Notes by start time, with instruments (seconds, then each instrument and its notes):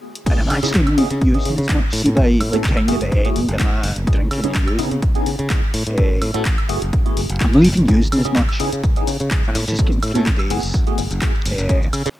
0.15 closed hi-hat
0.26 fingered electric bass C#2, tine electric piano B3 C#4 D#4 E4 G#4, kick, closed hi-hat, crash
0.50 fingered electric bass C#3, open hi-hat, high woodblock
0.62 fingered electric bass C#3, tine electric piano B3 C#4 D#4 E4 G#4, closed hi-hat
0.74 fingered electric bass C#2, kick, clap, closed hi-hat
0.87 closed hi-hat, high woodblock
0.97 fingered electric bass C#3, tine electric piano B3 C#4 D#4 E4 G#4, open hi-hat
1.10 fingered electric bass C#3, closed hi-hat
1.21 fingered electric bass C#2, kick, closed hi-hat
1.34 tine electric piano B3 C#4 D#4 E4 G#4, closed hi-hat
1.45 fingered electric bass C#3, open hi-hat
1.58 fingered electric bass C#3, closed hi-hat
1.69 fingered electric bass C#2, tine electric piano B3 C#4 D#4 E4 G#4, kick, clap, closed hi-hat
1.93 fingered electric bass A2, open hi-hat
2.05 fingered electric bass A2, closed hi-hat
2.16 fingered electric bass A1, tine electric piano B3 C#4 E4 F#4 A4, kick, closed hi-hat
2.40 fingered electric bass A2, open hi-hat, high woodblock
2.53 fingered electric bass A2, tine electric piano B3 C#4 E4 F#4 A4, closed hi-hat
2.64 fingered electric bass A1, kick, clap, closed hi-hat
2.77 closed hi-hat, high woodblock
2.88 fingered electric bass F#1, tine electric piano A3 B3 E4 F#4 G#4, open hi-hat
3.01 fingered electric bass F#1, closed hi-hat
3.12 fingered electric bass F#2, kick, closed hi-hat
3.24 tine electric piano A3 B3 E4 F#4 G#4, closed hi-hat
3.36 fingered electric bass F#1, open hi-hat
3.48 fingered electric bass F#1, closed hi-hat
3.59 fingered electric bass F#2, tine electric piano A3 B3 E4 F#4 G#4, kick, clap, closed hi-hat
3.83 fingered electric bass F#1, open hi-hat
3.96 fingered electric bass F#1, closed hi-hat
4.07 fingered electric bass C#2, tine electric piano B3 C#4 D#4 E4 G#4, kick, closed hi-hat
4.31 fingered electric bass C#3, open hi-hat, high woodblock
4.43 fingered electric bass C#3, tine electric piano B3 C#4 D#4 E4 G#4, closed hi-hat
4.55 fingered electric bass C#2, kick, clap, closed hi-hat
4.68 closed hi-hat, high woodblock
4.78 fingered electric bass C#3, tine electric piano B3 C#4 D#4 E4 G#4, open hi-hat
4.91 fingered electric bass C#3, closed hi-hat
5.02 fingered electric bass C#2, kick, closed hi-hat
5.15 tine electric piano B3 C#4 D#4 E4 G#4, closed hi-hat
5.26 fingered electric bass C#3, open hi-hat
5.39 fingered electric bass C#3, closed hi-hat
5.49 fingered electric bass C#2, tine electric piano B3 C#4 D#4 E4 G#4, kick, clap, closed hi-hat
5.74 fingered electric bass A2, open hi-hat
5.87 fingered electric bass A2, closed hi-hat
5.97 fingered electric bass A1, tine electric piano B3 C#4 E4 F#4 A4, kick, closed hi-hat
6.22 fingered electric bass A2, open hi-hat, high woodblock
6.34 fingered electric bass A2, tine electric piano B3 C#4 E4 F#4 A4, closed hi-hat
6.45 fingered electric bass A1, kick, clap, closed hi-hat
6.58 closed hi-hat, high woodblock
6.69 fingered electric bass F#1, tine electric piano A3 B3 E4 F#4 G#4, open hi-hat
6.82 fingered electric bass F#1, closed hi-hat
6.93 fingered electric bass F#2, kick, closed hi-hat
7.05 tine electric piano A3 B3 E4 F#4 G#4, closed hi-hat
7.17 fingered electric bass F#1, open hi-hat
7.29 fingered electric bass F#1, closed hi-hat
7.40 fingered electric bass F#2, tine electric piano A3 B3 E4 F#4 G#4, kick, clap, closed hi-hat
7.53 closed hi-hat
7.64 fingered electric bass F#1, open hi-hat
7.77 fingered electric bass F#1, closed hi-hat
7.88 tine electric piano B3 C#4 D#4 E4 G#4, kick, closed hi-hat, shaker
8.02 shaker
8.12 fingered electric bass C#3, open hi-hat, high woodblock, shaker
8.24 fingered electric bass C#3, tine electric piano B3 C#4 D#4 E4 G#4, closed hi-hat, shaker
8.36 fingered electric bass C#2, kick, clap, closed hi-hat, shaker
8.49 closed hi-hat, high woodblock, shaker
8.59 fingered electric bass C#3, tine electric piano B3 C#4 D#4 E4 G#4, open hi-hat, shaker
8.72 fingered electric bass C#3, closed hi-hat, shaker
8.84 fingered electric bass C#2, kick, closed hi-hat, shaker
8.96 tine electric piano B3 C#4 D#4 E4 G#4, closed hi-hat, shaker
9.07 fingered electric bass C#3, open hi-hat, shaker
9.20 fingered electric bass C#3, closed hi-hat, shaker
9.31 fingered electric bass C#2, tine electric piano B3 C#4 D#4 E4 G#4, kick, clap, closed hi-hat, shaker
9.44 shaker
9.55 fingered electric bass A2, open hi-hat, shaker
9.68 fingered electric bass A2, closed hi-hat, shaker
9.78 fingered electric bass A1, tine electric piano B3 C#4 E4 F#4 A4, kick, closed hi-hat, shaker
9.92 shaker
10.03 fingered electric bass A2, open hi-hat, high woodblock, shaker
10.15 fingered electric bass A2, tine electric piano B3 C#4 E4 F#4 A4, closed hi-hat, shaker
10.26 fingered electric bass A1, kick, clap, closed hi-hat, shaker
10.39 closed hi-hat, high woodblock, shaker
10.50 fingered electric bass F#1, tine electric piano A3 B3 E4 F#4 G#4, open hi-hat, shaker
10.63 fingered electric bass F#1, closed hi-hat, shaker
10.74 fingered electric bass F#2, kick, closed hi-hat, shaker
10.86 tine electric piano A3 B3 E4 F#4 G#4, closed hi-hat, shaker
10.98 fingered electric bass F#1, open hi-hat, shaker
11.11 fingered electric bass F#1, closed hi-hat, shaker
11.21 fingered electric bass F#2, tine electric piano A3 B3 E4 F#4 G#4, kick, clap, closed hi-hat, shaker
11.35 shaker
11.45 fingered electric bass F#1, open hi-hat, shaker
11.58 fingered electric bass F#1, closed hi-hat, shaker
11.69 fingered electric bass C#2, tine electric piano B3 C#4 D#4 E4 G#4, kick, closed hi-hat, shaker
11.82 shaker
11.93 fingered electric bass C#3, open hi-hat, high woodblock, shaker
12.05 fingered electric bass C#3, tine electric piano B3 C#4 D#4 E4 G#4, closed hi-hat, shaker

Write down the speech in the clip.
and I'm actually not even using as much. See, by like kind of the end, am I drinking and using? Uh, I'm not even using as much, and I'm just getting through the days, uh,